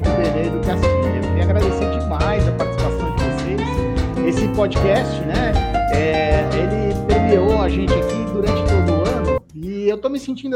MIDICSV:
0, 0, Header, 1, 6, 480
1, 0, Start_track
1, 0, Tempo, 391952
1, 54, Time_signature, 4, 2, 24, 8
1, 11486, End_track
2, 0, Start_track
2, 0, Title_t, "Grand piano"
2, 0, Program_c, 0, 0
2, 0, Control_c, 0, 64, 127
2, 32, Note_on_c, 0, 78, 49
2, 52, Note_on_c, 0, 68, 44
2, 70, Control_c, 0, 64, 0
2, 79, Note_on_c, 0, 74, 47
2, 107, Note_on_c, 0, 77, 57
2, 292, Control_c, 0, 64, 127
2, 1924, Note_off_c, 0, 78, 0
2, 1934, Note_off_c, 0, 68, 0
2, 1941, Note_on_c, 0, 66, 50
2, 1948, Note_off_c, 0, 74, 0
2, 1962, Note_off_c, 0, 77, 0
2, 1966, Note_on_c, 0, 70, 45
2, 1988, Control_c, 0, 64, 0
2, 1988, Note_on_c, 0, 73, 43
2, 2016, Note_on_c, 0, 77, 56
2, 2210, Control_c, 0, 64, 127
2, 3838, Note_off_c, 0, 66, 0
2, 3851, Note_off_c, 0, 70, 0
2, 3862, Note_off_c, 0, 73, 0
2, 3865, Note_on_c, 0, 66, 51
2, 3876, Note_off_c, 0, 77, 0
2, 3888, Note_on_c, 0, 83, 44
2, 3911, Control_c, 0, 64, 0
2, 3938, Note_on_c, 0, 76, 54
2, 4136, Control_c, 0, 64, 127
2, 5760, Note_off_c, 0, 66, 0
2, 5771, Note_off_c, 0, 83, 0
2, 5789, Note_on_c, 0, 68, 47
2, 5797, Note_off_c, 0, 76, 0
2, 5812, Note_on_c, 0, 70, 45
2, 5830, Control_c, 0, 64, 0
2, 5837, Note_on_c, 0, 75, 42
2, 5864, Note_on_c, 0, 77, 54
2, 6021, Control_c, 0, 64, 127
2, 7682, Note_off_c, 0, 68, 0
2, 7693, Note_off_c, 0, 70, 0
2, 7703, Note_on_c, 0, 67, 50
2, 7706, Note_off_c, 0, 75, 0
2, 7720, Note_off_c, 0, 77, 0
2, 7723, Note_on_c, 0, 70, 48
2, 7749, Control_c, 0, 64, 0
2, 7750, Note_on_c, 0, 74, 45
2, 7773, Note_on_c, 0, 75, 57
2, 7978, Control_c, 0, 64, 127
2, 8658, Note_off_c, 0, 67, 0
2, 8668, Note_off_c, 0, 70, 0
2, 8680, Note_on_c, 0, 69, 43
2, 8682, Note_off_c, 0, 74, 0
2, 8693, Note_off_c, 0, 75, 0
2, 8703, Note_on_c, 0, 73, 46
2, 8708, Control_c, 0, 64, 0
2, 8729, Note_on_c, 0, 75, 55
2, 8912, Control_c, 0, 64, 127
2, 9625, Note_on_c, 0, 65, 47
2, 9626, Note_off_c, 0, 69, 0
2, 9638, Note_off_c, 0, 73, 0
2, 9647, Note_on_c, 0, 69, 43
2, 9651, Note_off_c, 0, 75, 0
2, 9666, Control_c, 0, 64, 0
2, 9677, Note_on_c, 0, 72, 44
2, 9701, Note_on_c, 0, 74, 55
2, 9874, Control_c, 0, 64, 127
2, 11486, Note_off_c, 0, 65, 0
2, 11486, Note_off_c, 0, 69, 0
2, 11486, Note_off_c, 0, 72, 0
2, 11486, Note_off_c, 0, 74, 0
2, 11486, End_track
3, 0, Start_track
3, 0, Title_t, "Nylon-string guitar"
3, 0, Program_c, 1, 24
3, 68, Note_on_c, 1, 74, 85
3, 507, Note_off_c, 1, 74, 0
3, 547, Note_on_c, 1, 70, 82
3, 1018, Note_on_c, 1, 72, 86
3, 1034, Note_off_c, 1, 70, 0
3, 1258, Note_on_c, 1, 70, 74
3, 1263, Note_off_c, 1, 72, 0
3, 1497, Note_off_c, 1, 70, 0
3, 1511, Note_on_c, 1, 70, 84
3, 1989, Note_on_c, 1, 73, 84
3, 1996, Note_off_c, 1, 70, 0
3, 2217, Note_off_c, 1, 73, 0
3, 2222, Note_on_c, 1, 75, 85
3, 2684, Note_off_c, 1, 75, 0
3, 2699, Note_on_c, 1, 75, 85
3, 3179, Note_off_c, 1, 75, 0
3, 3184, Note_on_c, 1, 73, 92
3, 3666, Note_off_c, 1, 73, 0
3, 3670, Note_on_c, 1, 70, 69
3, 3910, Note_off_c, 1, 70, 0
3, 3910, Note_on_c, 1, 72, 82
3, 4383, Note_off_c, 1, 72, 0
3, 4388, Note_on_c, 1, 71, 80
3, 4902, Note_off_c, 1, 71, 0
3, 4902, Note_on_c, 1, 69, 80
3, 5051, Note_off_c, 1, 69, 0
3, 5349, Note_on_c, 1, 69, 84
3, 5788, Note_off_c, 1, 69, 0
3, 5827, Note_on_c, 1, 73, 81
3, 6070, Note_off_c, 1, 73, 0
3, 6070, Note_on_c, 1, 75, 96
3, 6539, Note_off_c, 1, 75, 0
3, 6554, Note_on_c, 1, 75, 86
3, 6790, Note_off_c, 1, 75, 0
3, 6803, Note_on_c, 1, 79, 106
3, 7027, Note_off_c, 1, 79, 0
3, 7032, Note_on_c, 1, 77, 91
3, 7272, Note_off_c, 1, 77, 0
3, 7272, Note_on_c, 1, 75, 94
3, 7509, Note_off_c, 1, 75, 0
3, 7518, Note_on_c, 1, 79, 86
3, 8707, Note_off_c, 1, 79, 0
3, 8712, Note_on_c, 1, 77, 101
3, 8948, Note_off_c, 1, 77, 0
3, 8956, Note_on_c, 1, 73, 80
3, 9189, Note_on_c, 1, 69, 79
3, 9190, Note_off_c, 1, 73, 0
3, 9674, Note_off_c, 1, 69, 0
3, 9674, Note_on_c, 1, 72, 91
3, 9912, Note_off_c, 1, 72, 0
3, 9912, Note_on_c, 1, 74, 91
3, 10374, Note_off_c, 1, 74, 0
3, 10389, Note_on_c, 1, 74, 85
3, 10633, Note_off_c, 1, 74, 0
3, 10633, Note_on_c, 1, 77, 92
3, 10869, Note_off_c, 1, 77, 0
3, 10875, Note_on_c, 1, 74, 89
3, 11352, Note_off_c, 1, 74, 0
3, 11357, Note_on_c, 1, 72, 69
3, 11486, Note_off_c, 1, 72, 0
3, 11486, End_track
4, 0, Start_track
4, 0, Title_t, "Nylon-string guitar"
4, 0, Program_c, 2, 24
4, 57, Note_on_c, 2, 46, 58
4, 60, Note_on_c, 2, 56, 52
4, 68, Note_on_c, 2, 62, 60
4, 70, Note_on_c, 2, 66, 61
4, 738, Note_off_c, 2, 56, 0
4, 740, Note_off_c, 2, 62, 0
4, 743, Note_off_c, 2, 66, 0
4, 792, Note_on_c, 2, 56, 54
4, 800, Note_on_c, 2, 62, 55
4, 805, Note_on_c, 2, 66, 65
4, 992, Note_off_c, 2, 46, 0
4, 1225, Note_off_c, 2, 56, 0
4, 1226, Note_off_c, 2, 62, 0
4, 1231, Note_off_c, 2, 66, 0
4, 1273, Note_on_c, 2, 56, 58
4, 1278, Note_on_c, 2, 62, 62
4, 1282, Note_on_c, 2, 66, 70
4, 1945, Note_off_c, 2, 56, 0
4, 1947, Note_off_c, 2, 62, 0
4, 1947, Note_off_c, 2, 66, 0
4, 1972, Note_on_c, 2, 51, 54
4, 1977, Note_on_c, 2, 61, 54
4, 1981, Note_on_c, 2, 66, 54
4, 1987, Note_on_c, 2, 70, 61
4, 2450, Note_off_c, 2, 61, 0
4, 2454, Note_off_c, 2, 66, 0
4, 2456, Note_off_c, 2, 70, 0
4, 2696, Note_on_c, 2, 61, 51
4, 2700, Note_on_c, 2, 66, 52
4, 2706, Note_on_c, 2, 70, 63
4, 2909, Note_off_c, 2, 51, 0
4, 2940, Note_on_c, 2, 46, 52
4, 3377, Note_off_c, 2, 61, 0
4, 3377, Note_off_c, 2, 66, 0
4, 3381, Note_off_c, 2, 70, 0
4, 3410, Note_on_c, 2, 61, 47
4, 3418, Note_on_c, 2, 66, 55
4, 3420, Note_on_c, 2, 70, 60
4, 3854, Note_off_c, 2, 61, 0
4, 3855, Note_off_c, 2, 66, 0
4, 3858, Note_off_c, 2, 70, 0
4, 3873, Note_off_c, 2, 46, 0
4, 3896, Note_on_c, 2, 50, 52
4, 3900, Note_on_c, 2, 60, 61
4, 3904, Note_on_c, 2, 66, 53
4, 4578, Note_off_c, 2, 60, 0
4, 4578, Note_off_c, 2, 66, 0
4, 4615, Note_on_c, 2, 60, 53
4, 4620, Note_on_c, 2, 66, 53
4, 4625, Note_on_c, 2, 71, 58
4, 4831, Note_off_c, 2, 50, 0
4, 4859, Note_on_c, 2, 45, 51
4, 5056, Note_off_c, 2, 60, 0
4, 5057, Note_off_c, 2, 66, 0
4, 5061, Note_off_c, 2, 71, 0
4, 5094, Note_on_c, 2, 60, 60
4, 5099, Note_on_c, 2, 66, 58
4, 5105, Note_on_c, 2, 71, 67
4, 5775, Note_off_c, 2, 60, 0
4, 5777, Note_off_c, 2, 66, 0
4, 5778, Note_off_c, 2, 71, 0
4, 5792, Note_off_c, 2, 45, 0
4, 5828, Note_on_c, 2, 49, 57
4, 5831, Note_on_c, 2, 58, 53
4, 5834, Note_on_c, 2, 63, 59
4, 5839, Note_on_c, 2, 65, 62
4, 6022, Note_off_c, 2, 58, 0
4, 6025, Note_off_c, 2, 63, 0
4, 6028, Note_off_c, 2, 65, 0
4, 6060, Note_on_c, 2, 58, 56
4, 6065, Note_on_c, 2, 63, 64
4, 6070, Note_on_c, 2, 65, 66
4, 6498, Note_off_c, 2, 58, 0
4, 6501, Note_off_c, 2, 63, 0
4, 6502, Note_off_c, 2, 65, 0
4, 6536, Note_on_c, 2, 58, 53
4, 6541, Note_on_c, 2, 63, 55
4, 6548, Note_on_c, 2, 65, 61
4, 6736, Note_off_c, 2, 58, 0
4, 6739, Note_off_c, 2, 63, 0
4, 6741, Note_off_c, 2, 65, 0
4, 6756, Note_off_c, 2, 49, 0
4, 6780, Note_on_c, 2, 58, 52
4, 6786, Note_on_c, 2, 63, 55
4, 6790, Note_on_c, 2, 65, 59
4, 7085, Note_off_c, 2, 58, 0
4, 7088, Note_off_c, 2, 63, 0
4, 7090, Note_off_c, 2, 65, 0
4, 7257, Note_on_c, 2, 58, 58
4, 7267, Note_on_c, 2, 63, 49
4, 7270, Note_on_c, 2, 65, 54
4, 7715, Note_off_c, 2, 58, 0
4, 7721, Note_off_c, 2, 63, 0
4, 7721, Note_off_c, 2, 65, 0
4, 7751, Note_on_c, 2, 48, 55
4, 7753, Note_on_c, 2, 58, 55
4, 7757, Note_on_c, 2, 63, 60
4, 7763, Note_on_c, 2, 67, 62
4, 7942, Note_off_c, 2, 58, 0
4, 7946, Note_off_c, 2, 63, 0
4, 7949, Note_off_c, 2, 67, 0
4, 7982, Note_on_c, 2, 58, 58
4, 7988, Note_on_c, 2, 63, 59
4, 7996, Note_on_c, 2, 67, 65
4, 8658, Note_off_c, 2, 58, 0
4, 8662, Note_off_c, 2, 63, 0
4, 8664, Note_off_c, 2, 67, 0
4, 8678, Note_off_c, 2, 48, 0
4, 8695, Note_on_c, 2, 53, 55
4, 8700, Note_on_c, 2, 61, 56
4, 8700, Note_on_c, 2, 63, 57
4, 8707, Note_on_c, 2, 69, 61
4, 9614, Note_off_c, 2, 61, 0
4, 9617, Note_off_c, 2, 63, 0
4, 9620, Note_off_c, 2, 69, 0
4, 9630, Note_off_c, 2, 53, 0
4, 9654, Note_on_c, 2, 62, 55
4, 9655, Note_on_c, 2, 58, 54
4, 9658, Note_on_c, 2, 69, 61
4, 9663, Note_on_c, 2, 72, 58
4, 10333, Note_off_c, 2, 62, 0
4, 10336, Note_off_c, 2, 69, 0
4, 10339, Note_off_c, 2, 72, 0
4, 10369, Note_on_c, 2, 62, 63
4, 10375, Note_on_c, 2, 69, 55
4, 10380, Note_on_c, 2, 72, 59
4, 10589, Note_off_c, 2, 58, 0
4, 10603, Note_on_c, 2, 53, 56
4, 11051, Note_off_c, 2, 62, 0
4, 11054, Note_off_c, 2, 69, 0
4, 11057, Note_off_c, 2, 72, 0
4, 11090, Note_on_c, 2, 62, 58
4, 11092, Note_on_c, 2, 69, 52
4, 11097, Note_on_c, 2, 72, 60
4, 11399, Note_off_c, 2, 69, 0
4, 11400, Note_off_c, 2, 62, 0
4, 11403, Note_off_c, 2, 72, 0
4, 11486, Note_off_c, 2, 53, 0
4, 11486, End_track
5, 0, Start_track
5, 0, Title_t, "Upright bass"
5, 0, Program_c, 3, 32
5, 56, Note_on_c, 3, 34, 84
5, 725, Note_off_c, 3, 34, 0
5, 769, Note_on_c, 3, 41, 90
5, 994, Note_off_c, 3, 41, 0
5, 1013, Note_on_c, 3, 41, 82
5, 1460, Note_off_c, 3, 41, 0
5, 1493, Note_on_c, 3, 41, 82
5, 1940, Note_off_c, 3, 41, 0
5, 1969, Note_on_c, 3, 39, 91
5, 2642, Note_off_c, 3, 39, 0
5, 2690, Note_on_c, 3, 34, 92
5, 2915, Note_off_c, 3, 34, 0
5, 2926, Note_on_c, 3, 34, 88
5, 3376, Note_off_c, 3, 34, 0
5, 3401, Note_on_c, 3, 34, 86
5, 3853, Note_off_c, 3, 34, 0
5, 3891, Note_on_c, 3, 38, 81
5, 4563, Note_off_c, 3, 38, 0
5, 4614, Note_on_c, 3, 33, 87
5, 4836, Note_off_c, 3, 33, 0
5, 4860, Note_on_c, 3, 33, 83
5, 5303, Note_off_c, 3, 33, 0
5, 5341, Note_on_c, 3, 33, 80
5, 5783, Note_off_c, 3, 33, 0
5, 5821, Note_on_c, 3, 37, 86
5, 6488, Note_off_c, 3, 37, 0
5, 6537, Note_on_c, 3, 32, 87
5, 6758, Note_off_c, 3, 32, 0
5, 6781, Note_on_c, 3, 32, 88
5, 7223, Note_off_c, 3, 32, 0
5, 7261, Note_on_c, 3, 43, 87
5, 7703, Note_off_c, 3, 43, 0
5, 7735, Note_on_c, 3, 36, 88
5, 8404, Note_off_c, 3, 36, 0
5, 8454, Note_on_c, 3, 43, 90
5, 8676, Note_off_c, 3, 43, 0
5, 8690, Note_on_c, 3, 41, 88
5, 9137, Note_off_c, 3, 41, 0
5, 9162, Note_on_c, 3, 37, 86
5, 9613, Note_off_c, 3, 37, 0
5, 9647, Note_on_c, 3, 34, 83
5, 10320, Note_off_c, 3, 34, 0
5, 10362, Note_on_c, 3, 41, 94
5, 10590, Note_off_c, 3, 41, 0
5, 10605, Note_on_c, 3, 41, 89
5, 11054, Note_off_c, 3, 41, 0
5, 11089, Note_on_c, 3, 39, 90
5, 11486, Note_off_c, 3, 39, 0
5, 11486, End_track
6, 0, Start_track
6, 0, Title_t, "Drums"
6, 50, Note_on_c, 9, 42, 54
6, 52, Note_on_c, 9, 36, 57
6, 172, Note_off_c, 9, 42, 0
6, 174, Note_off_c, 9, 36, 0
6, 288, Note_on_c, 9, 37, 60
6, 288, Note_on_c, 9, 42, 44
6, 410, Note_off_c, 9, 37, 0
6, 410, Note_off_c, 9, 42, 0
6, 532, Note_on_c, 9, 42, 42
6, 654, Note_off_c, 9, 42, 0
6, 767, Note_on_c, 9, 42, 47
6, 770, Note_on_c, 9, 36, 23
6, 889, Note_off_c, 9, 42, 0
6, 893, Note_off_c, 9, 36, 0
6, 1008, Note_on_c, 9, 37, 54
6, 1008, Note_on_c, 9, 42, 57
6, 1010, Note_on_c, 9, 36, 55
6, 1131, Note_off_c, 9, 37, 0
6, 1131, Note_off_c, 9, 42, 0
6, 1133, Note_off_c, 9, 36, 0
6, 1244, Note_on_c, 9, 42, 41
6, 1367, Note_off_c, 9, 42, 0
6, 1492, Note_on_c, 9, 42, 46
6, 1615, Note_off_c, 9, 42, 0
6, 1731, Note_on_c, 9, 36, 21
6, 1732, Note_on_c, 9, 42, 41
6, 1853, Note_off_c, 9, 36, 0
6, 1855, Note_off_c, 9, 42, 0
6, 1971, Note_on_c, 9, 36, 55
6, 1971, Note_on_c, 9, 37, 58
6, 1971, Note_on_c, 9, 42, 54
6, 2094, Note_off_c, 9, 36, 0
6, 2094, Note_off_c, 9, 37, 0
6, 2094, Note_off_c, 9, 42, 0
6, 2213, Note_on_c, 9, 42, 38
6, 2335, Note_off_c, 9, 42, 0
6, 2449, Note_on_c, 9, 42, 37
6, 2571, Note_off_c, 9, 42, 0
6, 2688, Note_on_c, 9, 36, 25
6, 2690, Note_on_c, 9, 37, 58
6, 2690, Note_on_c, 9, 42, 41
6, 2811, Note_off_c, 9, 36, 0
6, 2812, Note_off_c, 9, 37, 0
6, 2812, Note_off_c, 9, 42, 0
6, 2926, Note_on_c, 9, 42, 52
6, 2927, Note_on_c, 9, 36, 52
6, 3049, Note_off_c, 9, 36, 0
6, 3049, Note_off_c, 9, 42, 0
6, 3164, Note_on_c, 9, 42, 43
6, 3286, Note_off_c, 9, 42, 0
6, 3403, Note_on_c, 9, 37, 66
6, 3403, Note_on_c, 9, 42, 45
6, 3525, Note_off_c, 9, 37, 0
6, 3525, Note_off_c, 9, 42, 0
6, 3648, Note_on_c, 9, 36, 21
6, 3649, Note_on_c, 9, 42, 39
6, 3770, Note_off_c, 9, 36, 0
6, 3772, Note_off_c, 9, 42, 0
6, 3886, Note_on_c, 9, 42, 59
6, 3888, Note_on_c, 9, 36, 56
6, 4009, Note_off_c, 9, 42, 0
6, 4010, Note_off_c, 9, 36, 0
6, 4132, Note_on_c, 9, 37, 57
6, 4132, Note_on_c, 9, 42, 42
6, 4254, Note_off_c, 9, 37, 0
6, 4254, Note_off_c, 9, 42, 0
6, 4376, Note_on_c, 9, 42, 43
6, 4499, Note_off_c, 9, 42, 0
6, 4613, Note_on_c, 9, 36, 25
6, 4620, Note_on_c, 9, 42, 45
6, 4736, Note_off_c, 9, 36, 0
6, 4742, Note_off_c, 9, 42, 0
6, 4855, Note_on_c, 9, 36, 55
6, 4861, Note_on_c, 9, 37, 55
6, 4861, Note_on_c, 9, 42, 55
6, 4977, Note_off_c, 9, 36, 0
6, 4983, Note_off_c, 9, 37, 0
6, 4983, Note_off_c, 9, 42, 0
6, 5093, Note_on_c, 9, 42, 42
6, 5215, Note_off_c, 9, 42, 0
6, 5338, Note_on_c, 9, 42, 46
6, 5461, Note_off_c, 9, 42, 0
6, 5575, Note_on_c, 9, 36, 24
6, 5577, Note_on_c, 9, 42, 41
6, 5697, Note_off_c, 9, 36, 0
6, 5699, Note_off_c, 9, 42, 0
6, 5816, Note_on_c, 9, 36, 54
6, 5817, Note_on_c, 9, 37, 56
6, 5817, Note_on_c, 9, 42, 60
6, 5939, Note_off_c, 9, 36, 0
6, 5940, Note_off_c, 9, 37, 0
6, 5940, Note_off_c, 9, 42, 0
6, 6060, Note_on_c, 9, 42, 40
6, 6182, Note_off_c, 9, 42, 0
6, 6298, Note_on_c, 9, 42, 37
6, 6420, Note_off_c, 9, 42, 0
6, 6537, Note_on_c, 9, 36, 24
6, 6539, Note_on_c, 9, 37, 61
6, 6539, Note_on_c, 9, 42, 40
6, 6659, Note_off_c, 9, 36, 0
6, 6661, Note_off_c, 9, 37, 0
6, 6661, Note_off_c, 9, 42, 0
6, 6776, Note_on_c, 9, 36, 57
6, 6777, Note_on_c, 9, 42, 52
6, 6899, Note_off_c, 9, 36, 0
6, 6900, Note_off_c, 9, 42, 0
6, 7018, Note_on_c, 9, 42, 41
6, 7141, Note_off_c, 9, 42, 0
6, 7256, Note_on_c, 9, 37, 63
6, 7256, Note_on_c, 9, 42, 45
6, 7379, Note_off_c, 9, 37, 0
6, 7379, Note_off_c, 9, 42, 0
6, 7493, Note_on_c, 9, 36, 22
6, 7496, Note_on_c, 9, 42, 38
6, 7616, Note_off_c, 9, 36, 0
6, 7619, Note_off_c, 9, 42, 0
6, 7728, Note_on_c, 9, 42, 58
6, 7732, Note_on_c, 9, 36, 57
6, 7850, Note_off_c, 9, 42, 0
6, 7854, Note_off_c, 9, 36, 0
6, 7967, Note_on_c, 9, 37, 62
6, 7967, Note_on_c, 9, 42, 43
6, 8089, Note_off_c, 9, 37, 0
6, 8089, Note_off_c, 9, 42, 0
6, 8205, Note_on_c, 9, 42, 41
6, 8328, Note_off_c, 9, 42, 0
6, 8447, Note_on_c, 9, 42, 44
6, 8449, Note_on_c, 9, 36, 26
6, 8570, Note_off_c, 9, 42, 0
6, 8571, Note_off_c, 9, 36, 0
6, 8688, Note_on_c, 9, 36, 55
6, 8688, Note_on_c, 9, 37, 58
6, 8688, Note_on_c, 9, 42, 60
6, 8810, Note_off_c, 9, 36, 0
6, 8810, Note_off_c, 9, 37, 0
6, 8810, Note_off_c, 9, 42, 0
6, 8922, Note_on_c, 9, 42, 46
6, 9045, Note_off_c, 9, 42, 0
6, 9163, Note_on_c, 9, 42, 46
6, 9285, Note_off_c, 9, 42, 0
6, 9405, Note_on_c, 9, 36, 24
6, 9405, Note_on_c, 9, 42, 42
6, 9528, Note_off_c, 9, 36, 0
6, 9528, Note_off_c, 9, 42, 0
6, 9645, Note_on_c, 9, 36, 58
6, 9645, Note_on_c, 9, 37, 59
6, 9645, Note_on_c, 9, 42, 55
6, 9767, Note_off_c, 9, 37, 0
6, 9767, Note_off_c, 9, 42, 0
6, 9768, Note_off_c, 9, 36, 0
6, 9882, Note_on_c, 9, 42, 43
6, 10005, Note_off_c, 9, 42, 0
6, 10121, Note_on_c, 9, 42, 41
6, 10244, Note_off_c, 9, 42, 0
6, 10360, Note_on_c, 9, 37, 62
6, 10360, Note_on_c, 9, 42, 45
6, 10361, Note_on_c, 9, 36, 24
6, 10482, Note_off_c, 9, 37, 0
6, 10482, Note_off_c, 9, 42, 0
6, 10484, Note_off_c, 9, 36, 0
6, 10602, Note_on_c, 9, 36, 58
6, 10602, Note_on_c, 9, 42, 52
6, 10724, Note_off_c, 9, 42, 0
6, 10725, Note_off_c, 9, 36, 0
6, 10847, Note_on_c, 9, 42, 39
6, 10969, Note_off_c, 9, 42, 0
6, 11079, Note_on_c, 9, 37, 67
6, 11079, Note_on_c, 9, 42, 46
6, 11202, Note_off_c, 9, 37, 0
6, 11202, Note_off_c, 9, 42, 0
6, 11316, Note_on_c, 9, 42, 42
6, 11320, Note_on_c, 9, 36, 23
6, 11439, Note_off_c, 9, 42, 0
6, 11443, Note_off_c, 9, 36, 0
6, 11486, End_track
0, 0, End_of_file